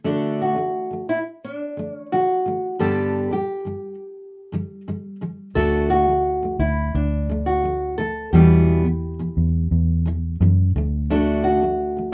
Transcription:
0.04 D3 A3 D4 F#4
0.42 F#4
0.56 D3 A3
0.91 D3 A3
1.09 E4
1.44 D4
1.77 D3 A3
1.93 C#4
2.12 D3 A3 F#4
2.46 D3 A3
2.79 G2 D3 G3 B3 D4 G4 A4
3.31 G2 D3 G3 G4
3.65 G2 D3 G3
4.52 G2 D3 G3
4.88 G2 D3 G3
5.21 G2 D3 G3
5.55 D2 D3 A3 D4 F#4 A4
5.90 F#4
6.08 D3 A3
6.43 D3 A3
6.59 D2 E4
6.95 D2 D4
7.30 D3 A3
7.46 F#4
7.63 D3 A3
7.98 D3 A3 A4
8.33 E2 B2 E3 G3 B3 G4
8.85 E2 B2 E3
9.19 E2 B2 E3
9.37 E2
9.71 E2
10.06 E2 B2 E3
10.41 E2 F#2 B2 E3
10.76 D2 D3 A3
11.10 D3 A3 D4 F#4
11.44 F#4
11.62 D3 A3
11.97 D3 A3

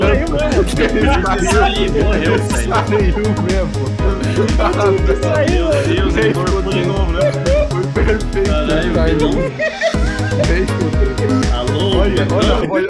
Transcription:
0.02 E2 B3 E4 G#4 E5, kick, closed hi-hat
0.15 B3, closed hi-hat
0.27 E1 B3, closed hi-hat
0.39 E1 G#4, closed hi-hat
0.52 E2 B3, kick, snare, closed hi-hat
0.64 B3, closed hi-hat
0.77 E1 B3 E4 G#4 B4 C#5, closed hi-hat
0.89 E1 B3, closed hi-hat
1.01 E2 B3, kick, closed hi-hat
1.14 closed hi-hat
1.26 E1 B3, closed hi-hat
1.39 E1 B3, closed hi-hat
1.51 E2, kick, snare, closed hi-hat
1.63 B3, closed hi-hat
1.76 E1 B3 C#4 E4 G#4 E5, closed hi-hat
1.88 E1 B3, closed hi-hat
2.00 G#1 B3 D#4 G#4 D#5, kick, closed hi-hat
2.13 G#3, snare, closed hi-hat
2.25 G#2 G#3, closed hi-hat
2.38 G#2 G#4, closed hi-hat
2.50 G#1 G#3, kick, snare, closed hi-hat
2.62 G#3, closed hi-hat
2.75 G#2 B3 D#4 G#4 A#4 C#5, closed hi-hat
2.87 G#2 G#3, closed hi-hat
3.00 G#1 G#3, kick, closed hi-hat
3.12 closed hi-hat
3.24 G#2 G#3 B3 D#4 G#4 D#5, closed hi-hat
3.37 G#2 G#3, closed hi-hat
3.49 G#1, kick, snare, closed hi-hat
3.62 G#3, closed hi-hat
3.74 G#2 G#4, closed hi-hat
3.86 G#2 G#3, closed hi-hat
3.99 G#1 B3 D#4 G#4 B4 D#5, kick, closed hi-hat
4.11 D#4, closed hi-hat
4.23 G#2 D#4, closed hi-hat
4.36 G#2 B4, closed hi-hat
4.48 G#1 D#4, kick, snare, closed hi-hat
4.61 D#4, closed hi-hat
4.73 G#2 B3 D#4 G#4 C#5, closed hi-hat
4.85 G#2 D#4, closed hi-hat
4.98 G#1 D#4, kick, closed hi-hat
5.10 closed hi-hat
5.23 G#2 B3 D#4 G#4 D#5, closed hi-hat
5.35 G#2 D#4, closed hi-hat
5.48 G#1, kick, snare, closed hi-hat
5.60 D#4, closed hi-hat
5.72 G#2 B4, closed hi-hat
5.85 G#2 D#4, closed hi-hat
5.97 C#2 C#4 E4 G#4 E5, kick, closed hi-hat
6.10 C#4, snare, closed hi-hat
6.22 C#3 C#4, closed hi-hat
6.34 C#3 G#4, closed hi-hat
6.47 C#2 C#4, kick, snare, closed hi-hat
6.59 C#4, closed hi-hat
6.72 C#3 C#4 E4 G#4 A#4 D#5, closed hi-hat
6.84 C#3 C#4, closed hi-hat
6.96 C#2 C#4, kick, closed hi-hat
7.09 closed hi-hat
7.21 C#3 C#4 E4 G#4 E5, closed hi-hat
7.33 C#3 C#4, closed hi-hat
7.46 C#2, kick, snare, closed hi-hat
7.59 C#4, closed hi-hat
7.71 C#3 G#4, closed hi-hat
7.83 C#3 C#4, closed hi-hat
7.95 E2 B3 E4 G#4 E5, kick, closed hi-hat
8.08 B3, snare, closed hi-hat
8.20 E1 B3, closed hi-hat
8.33 E1 G#4, closed hi-hat
8.45 E2 B3, kick, snare, closed hi-hat
8.58 B3, closed hi-hat
8.70 E1 F#3 A#3 D#4 G#4 A#4, closed hi-hat
8.82 E1 A#3, closed hi-hat
8.95 D#2 A#3, kick, closed hi-hat, reverse cymbal
9.07 snare, closed hi-hat
9.19 D#1 A#3, closed hi-hat
9.32 D#1 A#3, closed hi-hat
9.94 G#1 G#3 B3 D#4 G#4 B4, kick, closed hi-hat, crash
10.06 D#4, snare, closed hi-hat
10.19 G#2 B3 D#4, closed hi-hat
10.31 G#2 D#4 G#4 B4, closed hi-hat
10.43 G#1 B3 D#4, kick, snare, closed hi-hat
10.56 D#4, closed hi-hat
10.68 G#2 G#3 B3 D#4 A#4 C#5, closed hi-hat
10.81 G#2 B3 D#4, closed hi-hat
10.93 G#1 D#4, kick, closed hi-hat
11.06 closed hi-hat
11.18 G#2 G#3 B3 D#4 B4, closed hi-hat
11.30 G#2 G#3 D#4, closed hi-hat
11.43 G#1 B3, kick, snare, closed hi-hat
11.55 D#4, closed hi-hat
11.67 G#2 D#4 G#4 B4, closed hi-hat
11.80 G#2 B3 D#4, closed hi-hat
11.92 G#1 G#3 B3 D#4 G#4 B4, kick, closed hi-hat
12.05 G#3, closed hi-hat
12.17 G#2 G#3 B3, closed hi-hat
12.29 G#2 B3 D#4 G#4, closed hi-hat
12.42 G#1 G#3 B3, kick, snare, closed hi-hat
12.54 G#3, closed hi-hat

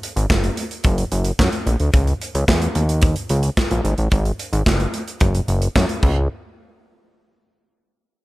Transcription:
0.03 closed hi-hat
0.16 G#1, closed hi-hat
0.30 F#1, kick, snare, clap
0.44 closed hi-hat
0.57 closed hi-hat
0.71 closed hi-hat
0.84 F#1, kick, closed hi-hat
0.98 closed hi-hat
1.12 F#1, closed hi-hat
1.25 closed hi-hat
1.39 F#2, kick, snare, clap
1.53 closed hi-hat
1.67 A#1, closed hi-hat
1.80 D2, closed hi-hat
1.94 C#2, kick, closed hi-hat
2.07 closed hi-hat
2.22 closed hi-hat
2.35 C#2, closed hi-hat
2.48 E2, kick, snare, clap
2.62 closed hi-hat
2.75 D#2, closed hi-hat
2.89 closed hi-hat
3.02 kick, closed hi-hat
3.16 closed hi-hat
3.29 C#2, closed hi-hat
3.43 closed hi-hat
3.57 kick, snare, clap
3.71 A#1, closed hi-hat
3.85 G#1, closed hi-hat
3.98 A1, closed hi-hat
4.12 G#1, kick, closed hi-hat
4.25 closed hi-hat
4.39 closed hi-hat
4.53 G#1, closed hi-hat
4.66 F#1, kick, snare, clap
4.80 closed hi-hat
4.94 closed hi-hat
5.08 closed hi-hat
5.20 F#1, kick, closed hi-hat
5.35 closed hi-hat
5.48 F#1, closed hi-hat
5.62 closed hi-hat
5.76 F#2, kick, snare, clap
5.89 closed hi-hat
6.03 C#2, kick, crash

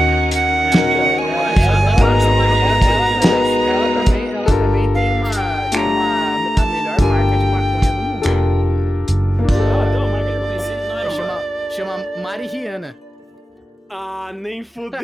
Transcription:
Already playing: D#2 D#3 C#4 D#4 F#4 A#4 F#5
0.31 F#5, closed hi-hat
0.72 C#4 D#4, snare, closed hi-hat
0.76 F#4 A#4
1.19 G#5
1.56 G1, kick, closed hi-hat
1.96 G#1 G#3 A#3 B3 D#4 F#4 G#4 A#5, kick, closed hi-hat
2.01 B3 A#4 A#5
2.82 kick, closed hi-hat
3.21 B3 D#4 F#4 G#4, snare, closed hi-hat
3.26 A#4
3.32 B4
3.66 D#2
4.06 F#1, kick, closed hi-hat
4.46 G1 D4 F4 G4 A4, kick, closed hi-hat
4.51 A#4
4.95 F5
5.32 G5, closed hi-hat
5.72 A3 D4 F4, finger snap, closed hi-hat
5.76 G4 A#5
6.57 A5, kick, closed hi-hat
6.97 G1 D4 F4 A4 G5, kick, closed hi-hat
7.01 G4 A#4
7.82 kick, closed hi-hat
8.22 F1 D4 F4 A4, closed hi-hat
8.26 G4 A#4, finger snap
9.08 F#1, closed hi-hat
9.39 A#3
9.44 D4
9.48 G1 F4 D5, kick, splash
9.54 G4
9.59 A4

